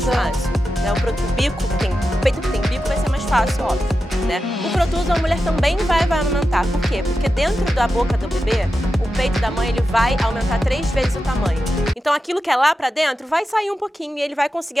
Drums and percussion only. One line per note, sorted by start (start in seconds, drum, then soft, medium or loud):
0.02 closed hi-hat soft
0.02 cabasa soft
0.13 kick loud
0.13 clap loud
0.13 closed hi-hat medium
0.13 cabasa soft
0.23 closed hi-hat soft
0.23 cabasa soft
0.34 cross-stick soft
0.34 open hi-hat medium
0.34 cabasa medium
0.44 closed hi-hat soft
0.44 cabasa soft
0.55 kick loud
0.55 closed hi-hat medium
0.55 cabasa medium
0.65 cross-stick medium
0.65 closed hi-hat soft
0.65 cabasa soft
0.76 open hi-hat loud
0.76 cabasa medium
0.86 closed hi-hat soft
0.86 cabasa soft
0.96 kick loud
0.96 clap loud
0.96 closed hi-hat medium
0.96 cabasa medium
1.07 cross-stick soft
1.07 closed hi-hat soft
1.07 cabasa soft
1.17 open hi-hat medium
1.17 cabasa medium
1.28 closed hi-hat soft
1.28 cabasa soft
1.39 kick loud
1.39 cross-stick medium
1.39 closed hi-hat medium
1.39 cabasa soft
1.49 closed hi-hat soft
1.49 cabasa soft
1.60 open hi-hat loud
1.60 cabasa medium
1.70 closed hi-hat soft
1.70 cabasa soft
1.80 kick loud
1.80 cross-stick soft
1.80 clap loud
1.80 closed hi-hat medium
1.80 cabasa medium
1.91 closed hi-hat soft
1.91 cabasa soft
2.02 open hi-hat medium
2.02 cabasa medium
2.12 cross-stick medium
2.12 closed hi-hat soft
2.12 cabasa soft
2.22 kick loud
2.22 closed hi-hat medium
2.22 cabasa medium
2.33 closed hi-hat soft
2.33 cabasa soft
2.43 clap medium
2.43 open hi-hat loud
2.43 cabasa medium
2.54 cross-stick soft
2.54 closed hi-hat soft
2.54 cabasa soft
2.65 kick loud
2.65 clap loud
2.65 closed hi-hat medium
2.65 cabasa soft
2.75 closed hi-hat soft
2.75 cabasa soft
2.85 cross-stick medium
2.85 open hi-hat medium
2.85 cabasa medium
2.96 closed hi-hat soft
2.96 cabasa soft
3.07 kick loud
3.07 closed hi-hat medium
3.07 cabasa medium
3.16 closed hi-hat soft
3.16 cabasa soft
3.27 cross-stick soft
3.27 open hi-hat loud
3.27 cabasa loud
3.38 closed hi-hat soft
3.38 cabasa soft
3.48 kick loud
3.48 clap loud
3.48 closed hi-hat medium
3.48 cabasa medium
3.59 cross-stick medium
3.59 closed hi-hat soft
3.59 cabasa soft
3.69 open hi-hat medium
3.69 cabasa medium
3.80 closed hi-hat soft
3.80 cabasa soft
3.90 kick loud
3.90 closed hi-hat medium
3.90 cabasa soft
4.01 cross-stick soft
4.01 closed hi-hat soft
4.01 cabasa soft
4.11 clap medium
4.11 open hi-hat loud
4.11 cabasa medium
4.22 closed hi-hat soft
4.22 cabasa soft
4.74 kick loud
4.74 closed hi-hat medium
4.74 crash loud
4.85 cross-stick soft
4.85 closed hi-hat soft
4.95 open hi-hat loud
5.06 closed hi-hat soft
5.16 kick loud
5.16 cross-stick medium
5.16 clap loud
5.16 closed hi-hat medium
5.27 closed hi-hat soft
5.37 open hi-hat medium
5.48 closed hi-hat soft
5.58 kick loud
5.58 cross-stick soft
5.58 closed hi-hat medium
5.69 closed hi-hat soft
5.79 clap medium
5.79 open hi-hat loud
5.90 cross-stick medium
5.90 closed hi-hat soft
6.00 kick loud
6.00 clap loud
6.00 closed hi-hat medium
6.11 closed hi-hat soft
6.21 open hi-hat medium
6.32 cross-stick soft
6.32 closed hi-hat soft
6.42 kick loud
6.42 closed hi-hat medium
6.53 closed hi-hat soft
6.63 cross-stick medium
6.63 open hi-hat loud
6.74 closed hi-hat soft
6.84 kick loud
6.84 clap loud
6.84 closed hi-hat medium
6.95 closed hi-hat soft
7.05 cross-stick soft
7.05 open hi-hat medium
7.16 closed hi-hat soft
7.26 kick loud
7.26 closed hi-hat medium
7.37 cross-stick medium
7.37 closed hi-hat soft
7.47 open hi-hat loud
7.58 closed hi-hat soft
7.68 kick loud
7.68 clap loud
7.68 closed hi-hat medium
7.79 cross-stick soft
7.79 closed hi-hat soft
7.89 open hi-hat loud
8.00 closed hi-hat soft
8.10 kick loud
8.10 cross-stick medium
8.10 closed hi-hat medium
8.21 closed hi-hat soft
8.31 open hi-hat loud
8.41 closed hi-hat soft
8.52 kick loud
8.52 cross-stick soft
8.52 clap loud
8.52 closed hi-hat medium
8.62 closed hi-hat soft
8.73 open hi-hat loud
8.83 cross-stick medium
8.83 closed hi-hat soft
8.94 kick loud
8.94 closed hi-hat medium
9.04 closed hi-hat soft
9.15 clap medium
9.15 open hi-hat loud
9.25 cross-stick soft
9.25 closed hi-hat soft
9.36 kick loud
9.36 clap loud
9.36 closed hi-hat medium
9.46 closed hi-hat soft
9.57 cross-stick medium
9.57 open hi-hat loud
9.67 closed hi-hat soft
9.78 kick loud
9.78 closed hi-hat medium
9.88 closed hi-hat soft
9.99 cross-stick soft
9.99 open hi-hat loud
10.09 closed hi-hat soft
10.20 kick loud
10.20 clap loud
10.20 closed hi-hat medium
10.30 cross-stick medium
10.30 closed hi-hat soft
10.41 open hi-hat loud
10.51 closed hi-hat soft
10.62 kick loud
10.62 closed hi-hat medium
10.72 cross-stick soft
10.72 closed hi-hat soft
10.83 open hi-hat loud
10.93 closed hi-hat soft
11.04 kick loud
11.04 cross-stick medium
11.04 clap loud
11.04 closed hi-hat medium
11.14 closed hi-hat soft
11.25 open hi-hat loud
11.35 closed hi-hat soft
11.46 kick loud
11.46 closed hi-hat medium
11.46 cabasa medium
11.56 cross-stick soft
11.56 closed hi-hat soft
11.56 cabasa soft
11.66 open hi-hat loud
11.66 cabasa loud
11.77 closed hi-hat soft
11.77 cabasa soft
11.88 kick loud
11.88 cross-stick medium
11.88 clap loud
11.88 closed hi-hat medium
11.88 cabasa soft